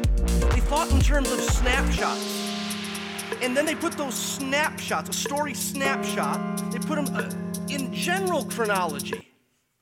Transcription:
Already playing: A#3 F4 A#4 D5
0.04 kick, closed hi-hat
0.17 A#1, closed hi-hat
0.28 open hi-hat
0.42 A#1 A#3 D4 C5, closed hi-hat
0.52 kick, clap, closed hi-hat
0.66 closed hi-hat
0.76 open hi-hat
0.90 D2, open hi-hat
1.01 kick, closed hi-hat
1.14 closed hi-hat
1.25 A#3 D4 C5, open hi-hat
1.38 A#3 D4 C5, cross-stick, closed hi-hat
1.49 A#1, kick, clap, closed hi-hat
1.73 A#3 D4 C5, cross-stick, open hi-hat
1.87 closed hi-hat
1.97 F3 G#3 F4 G4 F5 G5, downlifter, shaker
2.22 shaker
2.36 shaker
2.47 shaker
2.71 shaker
2.84 shaker
2.95 shaker
3.19 shaker
3.32 cross-stick, shaker
3.43 shaker
3.67 shaker
3.81 shaker
3.92 shaker
4.16 shaker
4.29 shaker
4.40 shaker
4.64 shaker
4.78 shaker
4.88 shaker
5.13 shaker
5.26 cross-stick, shaker
5.37 shaker
5.61 shaker
5.75 shaker
5.84 G#3 G4 F5, shaker
6.09 shaker
6.23 shaker
6.34 shaker
6.58 shaker
6.71 shaker
6.82 shaker
7.06 shaker
7.19 cross-stick, shaker
7.30 shaker
7.54 shaker
7.68 shaker
7.78 shaker
8.03 shaker
8.16 shaker
8.27 shaker
8.41 shaker
8.51 shaker
8.65 shaker
8.75 shaker
8.89 shaker
9.00 shaker
9.13 cross-stick, shaker

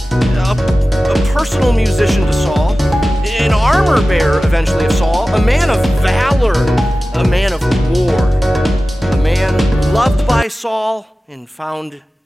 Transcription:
0.11 B1 B2 D#4 F#4 A#4 B4, open hi-hat
0.21 kick, snare, closed hi-hat
0.34 closed hi-hat
0.45 closed hi-hat, open hi-hat
0.58 F#1 F#3 D#4 F#4 A#4 C#5, snare, closed hi-hat
0.68 kick, closed hi-hat
0.81 closed hi-hat
0.92 F#1 F#3 D#4 F#4 A#4 C#5, closed hi-hat, open hi-hat
1.05 F#1 F#3 D#4 F#4 A#4 C#5, closed hi-hat
1.15 C#5, kick, snare, closed hi-hat, open hi-hat
1.28 closed hi-hat
1.39 snare, closed hi-hat, open hi-hat
1.52 F#1 F#3 D#4 F#4 A#4 C#5, snare, closed hi-hat
1.62 kick, closed hi-hat
1.75 closed hi-hat
1.85 closed hi-hat, open hi-hat
1.99 F#1 F#3 D#4 F#4 A#4 C#5, closed hi-hat
2.08 kick, snare, closed hi-hat
2.22 D2 D3 D4 F#4 A4 C#5, closed hi-hat
2.32 closed hi-hat, open hi-hat
2.45 snare, closed hi-hat
2.56 D5, kick, closed hi-hat
2.68 D5, snare, closed hi-hat
2.79 D2 D3 D4 F#4 A4 C#5, closed hi-hat, open hi-hat
2.92 D3 D4 F#4 A4 C#5 G#5, kick, closed hi-hat
3.03 G#5, kick, snare, closed hi-hat, open hi-hat
3.16 closed hi-hat
3.26 closed hi-hat, open hi-hat
3.39 D2 D3 D4 F#4 A4 C#5, closed hi-hat
3.49 kick, snare, closed hi-hat
3.56 snare, closed hi-hat
3.62 snare, closed hi-hat
3.68 snare, closed hi-hat
3.72 D2 D3 D4 F#4 A4 C#5, closed hi-hat, open hi-hat
3.86 open hi-hat
3.96 kick, snare, closed hi-hat
4.09 D2 D3 D4 F#4 A4 C#5, closed hi-hat
4.20 D2 D4 F#4 A4 C#5, closed hi-hat, open hi-hat
4.33 snare, closed hi-hat
4.42 kick, closed hi-hat
4.57 closed hi-hat
4.66 F#1 F#3 D#4 F#4 A#4 C#5, closed hi-hat, open hi-hat
4.80 F#1 F#3 D#4 F#4 A#4 C#5, cross-stick, closed hi-hat
4.90 C#5, kick, snare, closed hi-hat, open hi-hat
5.03 F#5, closed hi-hat
5.14 F#5, snare, closed hi-hat, open hi-hat
5.27 F#1 F#3 D#4 F#4 A#4 C#5, snare, closed hi-hat
5.37 kick, closed hi-hat
5.50 closed hi-hat
5.61 closed hi-hat, open hi-hat
5.74 F#1 F#3 D#4 F#4 A#4 C#5, closed hi-hat
5.84 kick, snare, closed hi-hat
5.97 F#1 F#3 D#4 F#4 A#4 C#5, cross-stick, closed hi-hat
6.08 closed hi-hat, open hi-hat
6.21 snare, closed hi-hat
6.31 kick, closed hi-hat
6.44 snare, closed hi-hat
6.54 B1 B2 D#4 F#4 A#4 B4, closed hi-hat, open hi-hat
6.67 B1 B2 D#4 F#4 A#4 B4, cross-stick, closed hi-hat
6.78 G#5, kick, snare, closed hi-hat, open hi-hat
6.91 closed hi-hat
7.01 closed hi-hat, open hi-hat
7.14 B1 B2 D#4 F#4 A#4 B4, closed hi-hat
7.25 kick, closed hi-hat
7.38 closed hi-hat
7.48 closed hi-hat, open hi-hat
7.61 B1 B2 D#4 F#4 A#4 B4, open hi-hat
7.71 kick, snare, closed hi-hat
7.85 closed hi-hat
7.95 closed hi-hat, open hi-hat
8.08 F#1 F#3 D#4 F#4 A#4 C#5, snare, closed hi-hat
8.18 kick, closed hi-hat
8.32 closed hi-hat
8.42 F#1 F#3 D#4 F#4 A#4 C#5, closed hi-hat, open hi-hat
8.55 F#1 F#3 D#4 F#4 A#4 C#5, cross-stick, closed hi-hat
8.65 C#5, kick, snare, closed hi-hat, open hi-hat
8.79 closed hi-hat
8.89 closed hi-hat, open hi-hat
9.02 F#1 F#3 D#4 F#4 A#4 C#5, snare, closed hi-hat
9.12 kick, closed hi-hat
9.25 closed hi-hat
9.35 closed hi-hat, open hi-hat
9.49 F#1 F#3 D#4 F#4 A#4 C#5, closed hi-hat
9.59 kick, snare, closed hi-hat
9.72 D2 D3 D4 F#4 A4 C#5, cross-stick, closed hi-hat
9.82 open hi-hat
9.95 closed hi-hat
10.05 D5, kick, closed hi-hat
10.19 D5, snare, closed hi-hat
10.29 D2 D3 D4 F#4 A4 C#5, closed hi-hat, open hi-hat

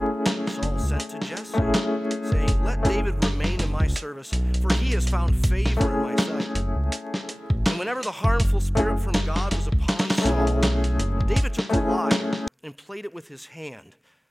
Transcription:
Already playing: A3 C#4 E4 G#4
0.26 snare, closed hi-hat
0.47 snare
0.62 F#1, closed hi-hat
0.83 C#2
1.00 closed hi-hat
1.22 snare
1.37 closed hi-hat
1.54 A3 C#4
1.58 A1 E4, kick
1.62 G#4
1.74 snare, closed hi-hat
2.11 closed hi-hat
2.32 F#1, kick
2.48 kick, closed hi-hat
2.83 A3 C#4 E4 G#4, kick, closed hi-hat
3.22 snare, closed hi-hat
3.44 snare
3.58 F#1, snare, closed hi-hat
3.80 C#2, kick
3.96 closed hi-hat
4.32 B1, closed hi-hat
4.54 closed hi-hat
4.70 snare, closed hi-hat
4.92 closed hi-hat
5.07 closed hi-hat
5.28 kick
5.44 kick, closed hi-hat
5.66 snare
5.77 A3 C#4, kick
5.81 E4 G#4, closed hi-hat
6.18 snare, closed hi-hat
6.40 snare
6.54 F#1, closed hi-hat
6.76 C#2
6.92 closed hi-hat
7.14 snare
7.29 closed hi-hat
7.50 A1, kick
7.66 snare, closed hi-hat
8.03 closed hi-hat
8.24 F#1, kick
8.40 kick, closed hi-hat
8.75 A3 C#4 E4, kick, closed hi-hat
8.79 G#4
9.14 snare, closed hi-hat
9.36 snare
9.51 F#1, snare, closed hi-hat
9.72 C#2, kick
9.88 snare, closed hi-hat
9.99 snare, closed hi-hat
10.10 snare, closed hi-hat
10.18 A3, snare, closed hi-hat
10.24 B1 C#4 E4, closed hi-hat
10.29 G#4
10.47 closed hi-hat
10.63 snare, closed hi-hat
10.84 closed hi-hat
10.99 F#1, closed hi-hat
11.21 kick
11.36 kick, closed hi-hat
11.59 snare
11.69 A3 C#4, kick
11.74 E4, closed hi-hat
11.78 G#4
12.11 snare, closed hi-hat
12.33 snare

